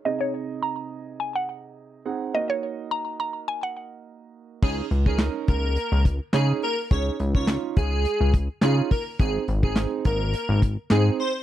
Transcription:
<<
  \new Staff \with { instrumentName = "Synth pluck" } { \time 4/4 \key des \major \tempo 4 = 105 ees''16 des''8. bes''4 aes''16 ges''8. r4 | ees''16 des''8. bes''8 bes''8 aes''16 ges''8. r4 | r1 | r1 |
r1 | }
  \new Staff \with { instrumentName = "Digital synth lead" } { \time 4/4 \key des \major r1 | r1 | aes'16 r8 aes'16 r8 bes'4 r8 aes'16 r16 bes'16 r16 | des''16 r8 des''16 r8 aes'4 r8 aes'16 r16 bes'16 r16 |
aes'16 r8 aes'16 r8 bes'4 r8 aes'16 r16 c''16 r16 | }
  \new Staff \with { instrumentName = "Grand piano" } { \time 4/4 \key des \major <c ees' aes' ees''>2.~ <c ees' aes' ees''>8 <c' ees' aes' ges''>8 | <bes ees' ges' ees''>1 | <des' ees' aes'>16 r8 <des' ees' bes'>4 r4 r16 <des' ees' aes'>8 r8 | <des' ees' aes'>16 r8 <des' ees' f'>4 r4 r16 <des' ees' f'>8 r8 |
<c' ees' aes'>16 r8 <c' ees' aes'>4 r4 r16 <c' ees' aes'>8 r8 | }
  \new Staff \with { instrumentName = "Analog synth bass" } { \clef bass \time 4/4 \key des \major r1 | r1 | des,8 des,4 des,8. des,8. des8 r8 | des,8 des,4 des,8. des,8. des8 r8 |
aes,,8 aes,,4 aes,,8. aes,,8. aes,8 r8 | }
  \new DrumStaff \with { instrumentName = "Drums" } \drummode { \time 4/4 r4 r4 r4 r4 | r4 r4 r4 r4 | <cymc bd>8 hh16 bd16 <hc hh sn>8 <hh bd>8 hh8 <hh bd>8 <hc hh sn>8 hho8 | <hh bd>8 hh16 bd16 <hc hh sn>8 <hh bd>8 hh8 <hh bd>8 <hc hh sn>8 <hho bd>8 |
<hh bd>8 hh16 bd16 <hc hh sn>8 <hh bd>8 hh8 <hh bd>8 <hc hh sn>8 hho8 | }
>>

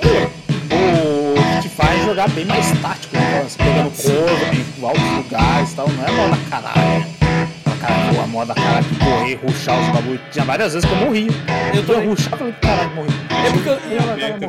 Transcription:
<<
  \new Staff \with { instrumentName = "Overdriven electric guitar" } { \time 4/4 \key e \minor \tempo 4 = 134 <e g b e'>8 r4 <e g b e'>8 r4 <e g b e'>8 r8 | <e g b e'>8 r4 <e g b e'>8 r4 <e g b e'>8 r8 | <e g b e'>8 r4 <e g b e'>8 r4 <e g b e'>8 r8 | <e g b e'>8 r4 <e g b e'>8 r4 <e g b e'>8 r8 |
<e g b e'>8 r4 <e g b e'>8 r4 <e g b e'>8 r8 | <e g b e'>8 r4 <e g b e'>8 r2 | <e g b e'>8 r4 <e g b e'>8 r2 | <e g b e'>8 r4 <e g b e'>8 r2 | }
  \new DrumStaff \with { instrumentName = "Drums" } \drummode { \time 4/4 <hho bd sn>4 <hho sn>4 <hho sn>4 <hho sn>4 | <cymc bd sn>4 <hho sn>4 <hho sn>4 <hho sn>4 | <hho bd sn>4 <hho sn>4 <hho sn>4 <hho sn>4 | <hho bd sn>4 <hho sn>4 <hho sn>4 <hho sn>4 |
<hho bd sn>4 <hho sn>4 <hho sn>4 sn16 sn16 sn16 sn16 | <cymc bd sn>4 <cymc sn>4 <cymc sn>4 <cymc sn>4 | <cymc bd sn>4 <cymc sn>4 <cymc sn>4 <cymc sn>4 | <cymc bd sn>4 <cymc sn>4 <cymc sn>4 <cymc sn>4 | }
>>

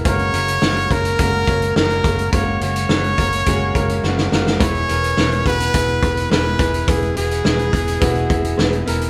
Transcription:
<<
  \new Staff \with { instrumentName = "Trumpet" } { \time 4/4 \key fis \mixolydian \tempo 4 = 106 cis''4. ais'4. ais'4 | cis''8 cis''2. r8 | cis''4. b'4. b'4 | gis'8 gis'2. r8 | }
  \new Staff \with { instrumentName = "Clean electric guitar" } { \time 4/4 \key fis \mixolydian r1 | r1 | <e gis b gis' b'>8 <b gis' b'>8 <gis b gis' b'>8 <b gis' b'>4. <gis b gis' b'>8 <b gis' b'>8 | <e gis b gis' b'>8 <b gis' b'>8 <gis b gis' b'>8 <b gis' b'>4. <gis b gis' b'>8 <b gis' b'>8 | }
  \new Staff \with { instrumentName = "Grand piano" } { \time 4/4 \key fis \mixolydian <gis ais cis' fis' ais'>8 <gis ais cis' fis' ais'>8 <gis ais cis' fis' ais'>8 <gis ais cis' fis' cis''>8 <gis ais cis' fis' ais'>8 <gis ais cis' fis' cis''>8 <gis ais cis' fis' ais'>8 <gis ais cis' fis' cis''>8 | <gis ais cis' fis' cis''>8 <gis ais cis' fis' gis'>8 <gis ais cis' fis' ais'>8 <gis ais cis' fis' ais'>8 <gis ais cis' fis' gis'>8 <gis ais cis' fis' ais'>8 <gis ais cis' fis' gis'>8 <gis ais cis' fis' ais'>8 | <b e' gis'>8 <b e' ais'>8 <b e' ais'>8 <b e' fis'>8 <b e' gis'>8 <b e' gis'>8 <b e' ais'>8 <b e' gis'>8 | <b e' b'>8 <b e' fis'>8 <b e' gis'>8 <b e' gis'>8 <b e' fis'>8 <b e' gis'>8 <b e' gis'>8 <b e' ais'>8 | }
  \new Staff \with { instrumentName = "Grand piano" } { \clef bass \time 4/4 \key fis \mixolydian r1 | r1 | e4. r2 r8 | e4. r2 r8 | }
  \new Staff \with { instrumentName = "Fingered electric bass" } { \clef bass \time 4/4 \key fis \mixolydian fis,,8 fis,,8 fis,,8 fis,,8 fis,,8 fis,,8 fis,,8 fis,,8 | fis,,8 fis,,8 fis,,8 fis,,8 fis,,8 fis,,8 fis,,8 fis,,8 | e,,8 e,,8 e,,8 e,,8 e,,8 e,,8 e,,8 e,,8 | e,,8 e,,8 e,,8 e,,8 e,,8 e,,8 e,,8 e,,8 | }
  \new DrumStaff \with { instrumentName = "Drums" } \drummode { \time 4/4 <hh bd>16 hh16 hh16 hh16 sn16 hh16 <hh bd>16 hh16 <hh bd>8 <hh bd>16 hh16 sn16 hh16 <hh bd sn>16 hh16 | <hh bd>8 hh16 hh16 sn16 hh16 <hh bd>16 hh16 <hh bd>8 <hh bd>16 hh16 sn16 sn16 sn16 sn16 | <hh bd>16 hh16 hh16 hh16 sn16 hh16 <hh bd>16 hh16 <hh bd>16 hh16 <hh bd>16 hh16 sn8 <hh bd sn>16 hh16 | <hh bd>16 hh16 hh16 hh16 sn16 hh16 <hh bd>16 hh16 <hh bd>16 hh16 <hh bd>16 hh16 sn16 hh16 hh16 hh16 | }
>>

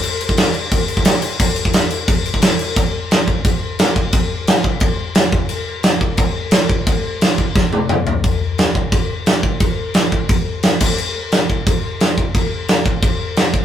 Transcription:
\new DrumStaff \with { instrumentName = "Drums" } \drummode { \time 4/4 \tempo 4 = 175 cymc8 cymc16 bd16 <cymc sn>8 cymc8 <cymc bd>8 cymc16 bd16 <cymc sn>8 cymc8 | <cymc bd>8 cymc16 bd16 <cymc sn>8 cymc8 <cymc bd>8 cymc16 bd16 <cymc sn>8 cymc8 | <cymc bd>4 <cymc sn>8 bd8 <cymc bd>4 <cymc sn>8 bd8 | <cymc bd>4 <cymc sn>8 bd8 <cymc bd>4 <cymc sn>8 bd8 |
cymc4 <cymc sn>8 bd8 <cymc bd>4 <cymc sn>8 bd8 | <cymc bd>4 <cymc sn>8 bd8 <bd sn>8 tommh8 toml8 tomfh8 | <cymc bd>4 <cymc sn>8 bd8 <cymc bd>4 <cymc sn>8 bd8 | <cymc bd>4 <cymc sn>8 bd8 <cymc bd>4 <cymc sn>8 <cymc bd>8 |
cymc4 <cymc sn>8 bd8 <cymc bd>4 <cymc sn>8 bd8 | <cymc bd>4 <cymc sn>8 bd8 <cymc bd>4 <cymc sn>8 bd8 | }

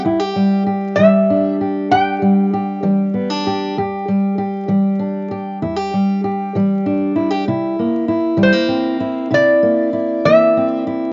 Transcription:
<<
  \new Staff \with { instrumentName = "Resonator guitar played with a steel bar" } { \time 12/8 \key e \minor \tempo 4. = 65 g''4. e''4 r8 g''2.~ | g''4 r1 r4 | r4. c''4. d''4. e''4 r8 | }
  \new Staff \with { instrumentName = "Steel-string acoustic guitar" } { \time 12/8 \key e \minor << { <g e'>16 g'16 g8 g'8 g8 d'8 g'8 g'8 g8 g'8 g8 b16 d'16 g'8 | g'8 g8 g'8 g8 d'8 g'8 e'16 g'16 g8 g'8 g8 d'8 e'16 g'16 | e'8 bes8 e'8 g16 bes16 c'8 e'8 e'8 bes8 e'8 bes8 c'8 e'8 | } \\ { e,4 r8 e4 r8 e,4 r8 e4 r8 | e,4 r8 e4 r8 e,4 r8 e4 r8 | c4 r8 e4 r8 c4 r8 e4 r8 | } >> }
>>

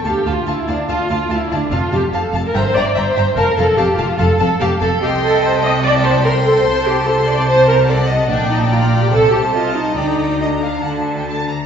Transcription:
<<
  \new Staff \with { instrumentName = "Violin section" } { \time 4/4 \key f \major \tempo 4 = 145 a''8 a''8 a''8 a''8 a''8 a''8 a''8 a''8 | a''8 a''8 a''8 a''8 bes''8 bes''8 bes''8 bes''8 | a''8 a''8 a''8 a''8 a''8 a''8 a''8 a''8 | \key g \minor g''4 a''4 a''4 c'''4~ |
c'''4 a''2 fis''4 | g''2 a''2 | bes''2 a''4. r8 | }
  \new Staff \with { instrumentName = "Violin section" } { \time 4/4 \key f \major << { a''8 a''8 a''8 a''8 a''8 a''8 a''8 a''8 | a''8 a''8 a''8 a''8 g''8 g''8 g''8 g''8 | a''8 a''8 a''8 a''8 a''8 a''8 a''8 a''8 | \key g \minor c'''4 g''4 g''2 |
a''4 c'''4 a''2~ | a''4 bes''4 a''4 a''4 | g''4 ees''8 f''8 fis''8. g''16 a''8 bes''8 | } \\ { f''8 f''8 f''8 f''8 f''8 f''8 f''8 f''8 | f''8 f''8 f''8 f''8 e''8 e''8 e''8 e''8 | f''8 f''8 f''8 f''8 f''8 f''8 f''8 f''8 | ees''2 d''4 c''4~ |
c''4 c''2 d''8 ees''8 | d''4 d''4 c''4 ees''4 | d''4 r2. | } >> }
  \new Staff \with { instrumentName = "Viola section" } { \time 4/4 \key f \major g'8 f'8 e'8 d'8 f'8 f'8 e'8 d'8 | f'8 g'8 a'8. bes'16 c''8 d''8 c''4 | bes'8 a'8 g'8 f'8 a'8 a'8 g'8 a'8 | \key g \minor g'8 a'8 c''8 ees''8 d''8 c''8 bes'8 a'8 |
c''8 g'8 a'8 d''8 c''8 bes'8 a'8 r8 | d'8 ees'8 f'8. g'16 a'8 g'8 f'8 ees'8 | ees'4 d'2~ d'8 r8 | }
  \new Staff \with { instrumentName = "Cello section" } { \clef bass \time 4/4 \key f \major d,8 d,8 d,8 d,8 d,8 d,8 d,8 d,8 | f,8 f,8 f,8 f,8 g,8 g,8 g,8 g,8 | f,8 f,8 f,8 f,8 f,8 f,8 f,8 f,8 | \key g \minor c1 |
c1 | bes,2 c2 | d2 d4. r8 | }
  \new Staff \with { instrumentName = "Double bass section" } { \clef bass \time 4/4 \key f \major d,8 d,8 d,8 d,8 d,8 d,8 d,8 d,8 | f,,8 f,,8 f,,8 f,,8 g,,8 g,,8 g,,8 g,,8 | f,,8 f,,8 f,,8 f,,8 f,,8 f,,8 f,,8 f,,8 | \key g \minor c,1 |
c,1 | bes,,2 c,2 | d,2 d,4. r8 | }
>>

